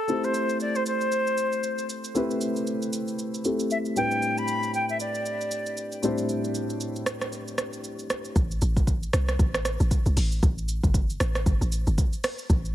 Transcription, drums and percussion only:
0.08 shaker
0.24 shaker
0.34 shaker
0.49 shaker
0.60 shaker
0.75 shaker
0.86 shaker
1.01 shaker
1.12 shaker
1.27 shaker
1.37 shaker
1.52 shaker
1.63 shaker
1.78 shaker
1.89 shaker
2.04 shaker
2.15 shaker
2.31 shaker
2.41 shaker
2.56 shaker
2.67 shaker
2.82 shaker
2.93 shaker
3.08 shaker
3.19 shaker
3.34 shaker
3.44 shaker
3.59 shaker
3.70 shaker
3.85 shaker
3.96 shaker
4.11 shaker
4.22 shaker
4.38 shaker
4.48 shaker
4.63 shaker
4.74 shaker
4.89 shaker
5.00 shaker
5.15 shaker
5.26 shaker
5.41 shaker
5.51 shaker
5.66 shaker
5.77 shaker
5.92 shaker
6.03 shaker
6.18 shaker
6.29 shaker
6.44 shaker
6.55 shaker
6.70 shaker
6.80 shaker
6.96 shaker
7.06 cross-stick, shaker
7.21 cross-stick, shaker
7.32 shaker
7.48 shaker
7.58 cross-stick, shaker
7.73 shaker
7.84 shaker
7.99 shaker
8.10 cross-stick, shaker
8.25 shaker
8.36 kick, shaker
8.51 shaker
8.61 shaker
8.77 kick, shaker
8.87 kick, shaker
9.03 shaker
9.13 cross-stick, shaker
9.29 cross-stick, shaker
9.39 kick, shaker
9.54 cross-stick, shaker
9.65 cross-stick, shaker
9.80 shaker
9.91 kick, shaker
10.06 shaker
10.17 open hi-hat, shaker
10.32 shaker
10.43 kick, shaker
10.58 shaker
10.68 shaker
10.84 kick, shaker
10.94 kick, shaker
11.10 shaker
11.20 cross-stick, shaker
11.35 cross-stick, shaker
11.46 kick, shaker
11.62 shaker
11.72 shaker
11.87 shaker
11.98 kick, shaker
12.13 shaker
12.24 cross-stick, open hi-hat, shaker
12.39 shaker
12.50 kick, shaker
12.65 shaker

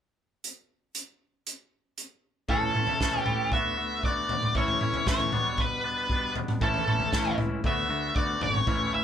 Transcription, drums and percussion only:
0.44 closed hi-hat
0.95 closed hi-hat
1.47 closed hi-hat
1.98 closed hi-hat
2.49 kick, floor tom
2.61 floor tom
2.75 mid tom
2.87 floor tom
3.00 kick, snare
3.13 floor tom
3.26 floor tom, mid tom
3.52 kick, floor tom
4.03 kick
4.29 floor tom
4.42 mid tom
4.55 kick, floor tom
4.68 floor tom
4.81 mid tom
4.94 floor tom
5.07 kick, snare
5.20 floor tom
5.32 floor tom, mid tom
5.58 kick, floor tom
6.10 kick
6.36 floor tom
6.48 mid tom
6.61 kick, floor tom
6.74 floor tom
6.88 mid tom
7.00 floor tom
7.13 kick, snare
7.25 floor tom
7.38 floor tom, mid tom
7.64 kick, floor tom
8.16 kick
8.41 floor tom
8.54 mid tom
8.67 kick, floor tom

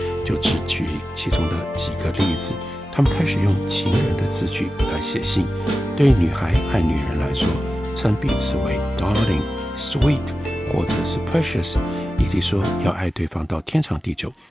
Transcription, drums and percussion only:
0.01 ride
0.44 snare, ride
0.87 ride
1.31 kick, ride
1.74 ride
1.98 snare
2.18 snare, ride
2.61 ride
3.05 kick, ride
3.49 ride
3.92 snare, ride
4.36 ride
4.79 kick, ride
5.23 ride
5.66 snare, ride
6.09 kick, ride
6.54 kick, ride
6.97 ride
7.40 snare, ride
7.84 ride
8.27 kick, ride
8.71 ride
9.15 snare, ride
9.58 ride
10.01 kick, ride
10.45 ride
10.87 snare, ride
11.31 ride
11.75 kick, ride
12.19 kick, ride
12.63 snare
12.84 high tom

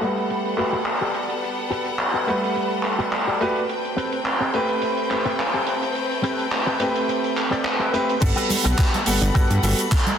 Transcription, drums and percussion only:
0.02 closed hi-hat, shaker
0.17 closed hi-hat, shaker
0.30 closed hi-hat, shaker
0.45 closed hi-hat
0.58 clap, closed hi-hat, shaker
0.73 closed hi-hat, shaker
0.86 clap, closed hi-hat, shaker
1.02 closed hi-hat
1.14 closed hi-hat, shaker
1.30 closed hi-hat, shaker
1.44 closed hi-hat, shaker
1.58 closed hi-hat
1.71 closed hi-hat, shaker
1.86 closed hi-hat, shaker
1.99 clap, closed hi-hat
2.15 closed hi-hat
2.28 closed hi-hat, shaker
2.42 closed hi-hat, shaker
2.56 closed hi-hat, shaker
2.71 closed hi-hat
2.83 clap, closed hi-hat, shaker
2.99 closed hi-hat, shaker
3.13 clap, closed hi-hat, shaker
3.28 closed hi-hat
3.41 closed hi-hat, shaker
3.56 closed hi-hat, shaker
3.69 closed hi-hat, shaker
3.85 closed hi-hat
3.98 closed hi-hat, shaker
4.12 closed hi-hat, shaker
4.25 clap, closed hi-hat, shaker
4.41 closed hi-hat
4.54 closed hi-hat, shaker
4.69 closed hi-hat, shaker
4.82 closed hi-hat, shaker
4.97 closed hi-hat
5.11 clap, closed hi-hat, shaker
5.25 closed hi-hat, shaker
5.39 clap, closed hi-hat, shaker
5.54 closed hi-hat
5.67 closed hi-hat, shaker
5.83 closed hi-hat, shaker
5.95 closed hi-hat, shaker
6.11 closed hi-hat, shaker
6.24 closed hi-hat, shaker
6.39 closed hi-hat, shaker
6.52 clap, closed hi-hat, shaker
6.67 closed hi-hat, shaker
6.80 closed hi-hat, shaker
6.96 closed hi-hat, shaker
7.09 closed hi-hat, shaker
7.24 closed hi-hat, shaker
7.37 clap, closed hi-hat, shaker
7.52 closed hi-hat, shaker
7.64 clap, closed hi-hat, shaker
7.80 closed hi-hat
7.94 closed hi-hat, shaker
8.09 closed hi-hat, shaker
8.22 kick, closed hi-hat, crash, cabasa, shaker
8.37 closed hi-hat, cabasa
8.50 open hi-hat, high conga, cabasa, shaker
8.65 closed hi-hat, cabasa, shaker
8.78 kick, clap, closed hi-hat, cabasa, shaker
8.94 closed hi-hat, muted conga
9.06 open hi-hat, cabasa, shaker
9.22 closed hi-hat, high conga, cabasa, shaker
9.35 kick, closed hi-hat, cabasa, shaker
9.51 closed hi-hat
9.63 open hi-hat, cabasa, shaker
9.79 closed hi-hat, cabasa, shaker
9.92 kick, clap, closed hi-hat, cabasa, shaker
10.07 closed hi-hat, high conga, cabasa

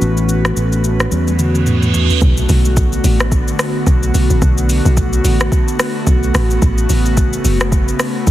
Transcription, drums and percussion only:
0.02 shaker
0.17 shaker
0.29 shaker
0.45 cross-stick, shaker
0.57 shaker
0.73 shaker
0.84 shaker
1.00 cross-stick, shaker
1.12 high tom, shaker
1.28 high tom, shaker
1.39 mid tom, shaker
1.55 mid tom, shaker
1.66 mid tom, shaker
1.83 mid tom, shaker
1.94 floor tom, shaker
2.10 floor tom, shaker
2.21 kick, shaker
2.37 shaker
2.49 open hi-hat, shaker
2.65 shaker
2.77 kick, shaker
2.93 shaker
3.04 open hi-hat, shaker
3.20 cross-stick, shaker
3.32 kick, shaker
3.48 shaker
3.59 cross-stick, open hi-hat, shaker
3.87 kick, shaker
4.03 shaker
4.14 open hi-hat, shaker
4.30 shaker
4.42 kick, shaker
4.58 shaker
4.69 open hi-hat, shaker
4.86 shaker
4.97 kick, shaker
5.13 shaker
5.25 open hi-hat, shaker
5.40 cross-stick, shaker
5.52 kick, shaker
5.68 shaker
5.79 cross-stick, open hi-hat, shaker
6.07 kick, shaker
6.23 shaker
6.35 cross-stick, open hi-hat, shaker
6.51 shaker
6.62 kick, shaker
6.78 shaker
6.90 open hi-hat, shaker
7.06 shaker
7.17 kick, shaker
7.33 shaker
7.45 open hi-hat, shaker
7.61 cross-stick, shaker
7.72 kick, shaker
7.88 shaker
8.00 cross-stick, open hi-hat, shaker
8.27 kick, shaker

